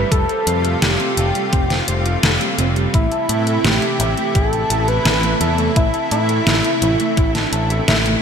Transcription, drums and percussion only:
0.12 kick loud
0.12 closed hi-hat medium
0.29 closed hi-hat soft
0.47 closed hi-hat medium
0.65 closed hi-hat soft
0.82 snare loud
0.82 closed hi-hat medium
1.00 closed hi-hat soft
1.17 closed hi-hat medium
1.35 closed hi-hat soft
1.53 kick loud
1.53 closed hi-hat medium
1.70 snare soft
1.70 closed hi-hat soft
1.88 closed hi-hat medium
2.06 closed hi-hat soft
2.23 snare loud
2.23 closed hi-hat medium
2.41 closed hi-hat soft
2.59 closed hi-hat medium
2.76 closed hi-hat soft
2.94 kick loud
2.94 closed hi-hat medium
3.12 closed hi-hat soft
3.29 closed hi-hat medium
3.47 closed hi-hat soft
3.65 snare loud
3.65 closed hi-hat medium
3.82 closed hi-hat soft
4.00 closed hi-hat medium
4.17 closed hi-hat soft
4.35 kick loud
4.35 closed hi-hat medium
4.53 closed hi-hat soft
4.70 closed hi-hat medium
4.88 closed hi-hat soft
5.05 snare loud
5.05 closed hi-hat medium
5.23 closed hi-hat soft
5.41 closed hi-hat medium
5.58 closed hi-hat soft
5.76 kick loud
5.76 closed hi-hat medium
5.94 closed hi-hat soft
6.11 closed hi-hat medium
6.29 closed hi-hat soft
6.47 snare loud
6.47 closed hi-hat medium
6.64 closed hi-hat soft
6.82 closed hi-hat medium
7.00 closed hi-hat soft
7.17 kick loud
7.17 closed hi-hat medium
7.35 snare soft
7.35 closed hi-hat soft
7.53 closed hi-hat medium
7.70 closed hi-hat soft
7.88 snare loud
7.88 closed hi-hat medium
8.06 closed hi-hat soft

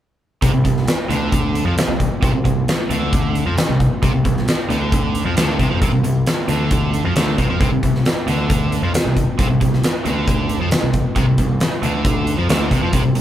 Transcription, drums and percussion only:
0.42 kick loud
0.42 closed hi-hat medium
0.65 kick medium
0.65 closed hi-hat medium
0.77 snare soft
0.88 snare loud
0.88 closed hi-hat medium
1.10 closed hi-hat medium
1.32 kick loud
1.32 closed hi-hat loud
1.55 closed hi-hat medium
1.78 snare loud
1.78 closed hi-hat loud
2.00 kick medium
2.00 closed hi-hat medium
2.23 kick loud
2.23 closed hi-hat medium
2.45 kick medium
2.45 closed hi-hat medium
2.68 snare loud
2.68 closed hi-hat medium
2.91 closed hi-hat medium
3.13 kick loud
3.13 closed hi-hat medium
3.35 closed hi-hat medium
3.58 snare loud
3.58 closed hi-hat loud
3.80 kick medium
3.80 closed hi-hat medium
4.03 kick loud
4.03 closed hi-hat medium
4.25 kick medium
4.25 closed hi-hat medium
4.37 snare soft
4.48 snare loud
4.48 closed hi-hat loud
4.70 closed hi-hat medium
4.92 kick loud
4.92 closed hi-hat loud
5.15 closed hi-hat medium
5.37 snare loud
5.37 closed hi-hat loud
5.59 kick medium
5.59 closed hi-hat medium
5.82 kick loud
5.82 closed hi-hat medium
6.04 closed hi-hat medium
6.26 snare loud
6.26 closed hi-hat medium
6.49 closed hi-hat medium
6.71 kick loud
6.71 closed hi-hat medium
6.94 closed hi-hat medium
7.16 snare loud
7.16 closed hi-hat medium
7.38 kick medium
7.38 closed hi-hat medium
7.61 kick loud
7.61 closed hi-hat medium
7.83 kick medium
7.83 closed hi-hat medium
7.95 snare soft
8.05 snare loud
8.05 closed hi-hat medium
8.28 closed hi-hat medium
8.50 kick loud
8.50 closed hi-hat loud
8.72 closed hi-hat medium
8.94 snare loud
8.94 closed hi-hat loud
9.17 kick medium
9.17 closed hi-hat medium
9.39 kick loud
9.39 closed hi-hat medium
9.61 kick medium
9.61 closed hi-hat medium
9.73 snare soft
9.83 snare medium
9.83 closed hi-hat medium
10.05 closed hi-hat medium
10.28 kick loud
10.28 closed hi-hat medium
10.49 closed hi-hat medium
10.71 snare loud
10.71 closed hi-hat medium
10.93 kick medium
10.93 closed hi-hat medium
11.16 kick medium
11.16 closed hi-hat medium
11.38 kick medium
11.38 closed hi-hat medium
11.60 snare loud
11.60 closed hi-hat medium
11.83 closed hi-hat medium
12.05 kick loud
12.05 closed hi-hat medium
12.27 closed hi-hat medium
12.49 snare loud
12.49 closed hi-hat loud
12.71 kick medium
12.71 closed hi-hat medium
12.93 kick medium
12.93 closed hi-hat medium
13.15 closed hi-hat medium

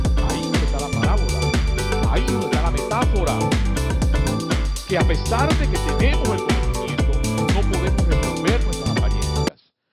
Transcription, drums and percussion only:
0.05 kick loud
0.05 closed hi-hat medium
0.05 tambourine soft
0.17 closed hi-hat soft
0.17 tambourine soft
0.17 high conga medium
0.29 cross-stick medium
0.29 open hi-hat loud
0.29 tambourine loud
0.29 low conga loud
0.43 closed hi-hat soft
0.43 tambourine soft
0.54 kick loud
0.54 snare loud
0.54 closed hi-hat medium
0.54 tambourine soft
0.54 high conga medium
0.68 closed hi-hat soft
0.79 open hi-hat medium
0.79 tambourine medium
0.93 closed hi-hat soft
0.93 tambourine soft
0.93 high conga medium
1.04 kick loud
1.04 closed hi-hat medium
1.04 tambourine soft
1.17 closed hi-hat soft
1.29 open hi-hat loud
1.29 tambourine loud
1.42 closed hi-hat medium
1.42 tambourine soft
1.42 high conga medium
1.54 kick loud
1.54 cross-stick medium
1.54 snare loud
1.54 closed hi-hat medium
1.54 tambourine medium
1.67 closed hi-hat soft
1.78 open hi-hat medium
1.78 tambourine medium
1.78 high conga medium
1.92 cross-stick medium
1.92 closed hi-hat medium
1.92 tambourine soft
2.03 kick loud
2.03 closed hi-hat medium
2.03 tambourine medium
2.16 closed hi-hat soft
2.16 tambourine soft
2.16 high conga medium
2.27 cross-stick medium
2.27 open hi-hat loud
2.27 tambourine loud
2.41 closed hi-hat soft
2.41 tambourine soft
2.52 kick loud
2.52 snare loud
2.52 closed hi-hat medium
2.52 tambourine medium
2.52 high conga medium
2.66 closed hi-hat soft
2.77 open hi-hat medium
2.77 tambourine medium
2.91 closed hi-hat soft
2.91 tambourine soft
2.91 high conga medium
2.91 low conga medium
3.02 kick loud
3.02 closed hi-hat medium
3.02 tambourine medium
3.16 closed hi-hat soft
3.27 open hi-hat loud
3.27 tambourine loud
3.27 low conga medium
3.40 closed hi-hat medium
3.40 tambourine soft
3.40 high conga medium
3.51 kick loud
3.51 cross-stick medium
3.51 snare loud
3.51 closed hi-hat medium
3.51 tambourine medium
3.65 closed hi-hat soft
3.77 open hi-hat medium
3.77 tambourine medium
3.90 kick medium
3.90 cross-stick medium
3.90 closed hi-hat medium
3.90 tambourine soft
3.90 low conga medium
4.02 kick loud
4.02 closed hi-hat medium
4.02 tambourine medium
4.15 closed hi-hat soft
4.15 tambourine soft
4.15 high conga medium
4.26 cross-stick medium
4.26 open hi-hat loud
4.26 tambourine loud
4.26 low conga medium
4.40 closed hi-hat soft
4.40 tambourine soft
4.51 kick loud
4.51 snare loud
4.51 closed hi-hat medium
4.51 tambourine medium
4.51 high conga medium
4.65 closed hi-hat soft
4.65 tambourine soft
4.76 open hi-hat medium
4.76 tambourine loud
4.89 closed hi-hat soft
4.89 tambourine soft
4.89 high conga medium
5.01 kick loud
5.01 closed hi-hat medium
5.01 tambourine soft
5.14 closed hi-hat soft
5.26 open hi-hat loud
5.26 tambourine medium
5.39 closed hi-hat medium
5.39 tambourine soft
5.39 high conga medium
5.50 kick loud
5.50 cross-stick medium
5.50 snare loud
5.50 closed hi-hat medium
5.50 tambourine medium
5.64 closed hi-hat soft
5.75 open hi-hat medium
5.75 tambourine medium
5.75 high conga medium
5.88 cross-stick medium
5.88 closed hi-hat medium
5.88 tambourine soft
5.99 kick loud
5.99 closed hi-hat medium
5.99 tambourine medium
6.13 closed hi-hat soft
6.13 tambourine soft
6.13 high conga loud
6.25 cross-stick medium
6.25 open hi-hat loud
6.25 tambourine loud
6.38 closed hi-hat soft
6.38 tambourine soft
6.49 kick loud
6.49 snare loud
6.49 closed hi-hat medium
6.49 tambourine medium
6.49 high conga medium
6.63 closed hi-hat soft
6.74 open hi-hat medium
6.74 tambourine medium
6.87 closed hi-hat soft
6.87 tambourine soft
6.87 high conga medium
6.87 low conga medium
6.99 kick loud
6.99 closed hi-hat medium
6.99 tambourine soft
7.13 closed hi-hat soft
7.23 open hi-hat loud
7.23 tambourine loud
7.23 low conga loud
7.37 closed hi-hat medium
7.37 tambourine soft
7.37 high conga medium
7.48 kick loud
7.48 cross-stick medium
7.48 snare loud
7.48 closed hi-hat medium
7.48 tambourine medium
7.63 closed hi-hat soft
7.74 open hi-hat loud
7.74 tambourine loud
7.87 kick medium
7.87 cross-stick medium
7.87 closed hi-hat medium
7.87 tambourine soft
7.98 kick loud
7.98 closed hi-hat medium
7.98 tambourine medium
8.12 closed hi-hat soft
8.12 tambourine soft
8.12 high conga medium
8.23 cross-stick medium
8.23 open hi-hat loud
8.23 tambourine medium
8.23 low conga loud
8.37 closed hi-hat soft
8.37 tambourine soft
8.48 kick loud
8.48 snare loud
8.48 closed hi-hat medium
8.48 tambourine medium
8.48 high conga medium
8.61 closed hi-hat soft
8.73 open hi-hat loud
8.73 tambourine medium
8.86 closed hi-hat soft
8.86 tambourine soft
8.86 high conga medium
8.98 kick loud
8.98 closed hi-hat medium
8.98 tambourine soft
9.11 closed hi-hat soft
9.22 open hi-hat loud
9.22 tambourine medium
9.36 closed hi-hat medium
9.36 tambourine soft
9.36 high conga loud

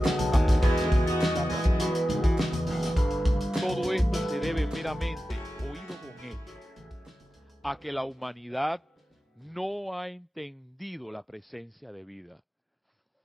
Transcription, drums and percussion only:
0.04 snare loud
0.04 clap medium
0.04 high conga medium
0.19 closed hi-hat medium
0.19 high conga medium
0.34 kick medium
0.34 closed hi-hat medium
0.34 muted conga soft
0.34 low conga medium
0.48 kick loud
0.48 snare soft
0.48 closed hi-hat medium
0.63 kick loud
0.63 closed hi-hat medium
0.63 muted conga soft
0.78 snare soft
0.78 closed hi-hat medium
0.91 kick loud
0.91 closed hi-hat medium
0.91 high conga medium
1.07 closed hi-hat medium
1.21 snare loud
1.21 clap medium
1.35 closed hi-hat medium
1.35 high conga medium
1.50 open hi-hat medium
1.50 muted conga soft
1.50 low conga medium
1.64 kick loud
1.64 closed hi-hat medium
1.79 closed hi-hat loud
1.79 muted conga soft
1.95 closed hi-hat medium
2.09 closed hi-hat medium
2.09 muted conga soft
2.09 high conga medium
2.24 kick loud
2.24 closed hi-hat medium
2.38 snare loud
2.38 clap medium
2.38 muted conga soft
2.38 high conga medium
2.52 closed hi-hat medium
2.52 high conga medium
2.67 open hi-hat soft
2.67 muted conga soft
2.67 low conga medium
2.83 snare soft
2.83 closed hi-hat medium
2.97 kick loud
2.97 closed hi-hat medium
2.97 muted conga soft
3.11 closed hi-hat medium
3.25 kick loud
3.25 closed hi-hat medium
3.25 muted conga soft
3.25 high conga medium
3.41 closed hi-hat medium
3.54 snare loud
3.54 clap medium
3.54 muted conga soft
3.69 closed hi-hat medium
3.69 high conga medium
3.82 closed hi-hat medium
3.82 muted conga soft
3.82 low conga medium
3.98 kick loud
3.98 closed hi-hat medium
4.13 closed hi-hat loud
4.13 muted conga soft
4.28 closed hi-hat medium
4.43 closed hi-hat medium
4.43 muted conga soft
4.43 high conga medium
4.57 kick loud
4.57 closed hi-hat medium
4.72 snare loud
4.72 clap medium
4.72 muted conga soft
4.72 high conga medium
4.87 closed hi-hat medium
4.87 high conga medium
5.01 kick medium
5.01 closed hi-hat medium
5.01 low conga medium
5.17 closed hi-hat medium
5.30 kick loud
5.30 closed hi-hat medium
5.45 closed hi-hat medium
5.58 kick loud
5.58 closed hi-hat medium
5.58 muted conga soft
5.58 high conga medium
5.75 closed hi-hat medium
5.89 snare loud
5.89 clap loud
6.03 closed hi-hat medium
6.03 high conga medium
6.16 open hi-hat medium
6.16 low conga medium
6.31 kick loud
6.31 closed hi-hat medium
6.46 closed hi-hat loud
6.46 muted conga soft
6.62 closed hi-hat medium
6.76 closed hi-hat medium
6.76 muted conga soft
6.76 high conga medium
6.91 kick loud
6.91 closed hi-hat medium
7.05 snare loud
7.05 clap medium
7.05 muted conga soft
7.05 high conga medium
7.20 closed hi-hat medium
7.20 high conga medium
7.34 closed hi-hat medium
7.34 low conga medium
7.50 closed hi-hat medium
7.64 kick loud
7.64 snare medium
7.80 snare medium
7.92 high conga medium
8.08 snare medium
8.08 high conga soft
8.22 snare medium
8.22 clap loud
8.22 muted conga soft
8.36 high conga medium
8.51 snare medium
8.51 muted conga soft
8.51 low conga medium
8.68 snare medium
8.81 muted conga soft
8.97 snare medium
9.11 snare loud
9.11 muted conga soft
9.11 high conga medium
9.40 snare loud
9.40 clap medium
9.40 muted conga soft
9.40 high conga medium
9.54 snare loud
9.54 high conga medium
9.69 snare loud
9.69 muted conga soft
9.69 low conga medium
9.84 snare loud

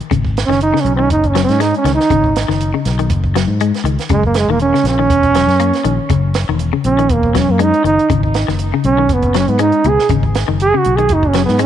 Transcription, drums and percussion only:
0.00 closed hi-hat soft
0.11 kick medium
0.11 closed hi-hat medium
0.25 kick medium
0.37 snare medium
0.37 closed hi-hat soft
0.51 snare soft
0.61 closed hi-hat medium
0.76 snare soft
0.86 closed hi-hat soft
1.10 kick medium
1.10 closed hi-hat medium
1.24 kick medium
1.24 closed hi-hat soft
1.35 snare medium
1.35 closed hi-hat medium
1.48 snare soft
1.48 closed hi-hat soft
1.60 snare soft
1.60 closed hi-hat medium
1.74 closed hi-hat soft
1.85 snare soft
1.85 closed hi-hat medium
2.00 snare soft
2.10 kick medium
2.10 closed hi-hat medium
2.24 kick medium
2.36 snare medium
2.36 closed hi-hat medium
2.50 snare soft
2.60 closed hi-hat medium
2.85 snare soft
2.85 closed hi-hat soft
2.99 closed hi-hat soft
3.09 kick medium
3.09 closed hi-hat medium
3.24 kick medium
3.35 snare medium
3.35 closed hi-hat soft
3.60 closed hi-hat medium
3.74 snare soft
3.74 closed hi-hat soft
3.85 closed hi-hat soft
3.98 snare soft
3.98 closed hi-hat soft
4.09 kick medium
4.09 closed hi-hat medium
4.23 kick medium
4.34 snare medium
4.34 closed hi-hat medium
4.59 closed hi-hat medium
4.75 snare soft
4.85 snare soft
4.85 closed hi-hat soft
5.10 kick medium
5.10 closed hi-hat medium
5.23 kick medium
5.23 closed hi-hat soft
5.34 snare medium
5.34 closed hi-hat medium
5.48 snare soft
5.48 closed hi-hat soft
5.60 closed hi-hat medium
5.73 snare soft
5.73 closed hi-hat soft
5.84 closed hi-hat medium
6.09 kick medium
6.09 closed hi-hat medium
6.34 snare medium
6.34 closed hi-hat medium
6.59 closed hi-hat medium
6.84 closed hi-hat medium
6.99 closed hi-hat soft
7.09 kick medium
7.09 closed hi-hat medium
7.23 kick medium
7.35 kick medium
7.35 snare medium
7.35 closed hi-hat medium
7.59 closed hi-hat medium
7.74 closed hi-hat soft
7.85 closed hi-hat soft
7.99 closed hi-hat soft
8.10 kick medium
8.10 closed hi-hat medium
8.23 kick medium
8.34 snare medium
8.34 closed hi-hat soft
8.49 snare soft
8.59 closed hi-hat medium
8.84 closed hi-hat soft
9.09 kick medium
9.09 closed hi-hat medium
9.22 kick medium
9.22 closed hi-hat soft
9.34 snare medium
9.34 closed hi-hat soft
9.48 closed hi-hat soft
9.58 closed hi-hat medium
9.72 closed hi-hat soft
9.84 closed hi-hat medium
9.99 snare soft
10.09 kick medium
10.09 closed hi-hat medium
10.23 kick medium
10.34 snare medium
10.34 closed hi-hat medium
10.60 closed hi-hat medium
10.84 closed hi-hat medium
10.98 closed hi-hat soft
11.09 kick medium
11.09 closed hi-hat medium
11.23 kick medium
11.33 snare medium
11.33 closed hi-hat medium
11.48 snare soft
11.59 closed hi-hat medium

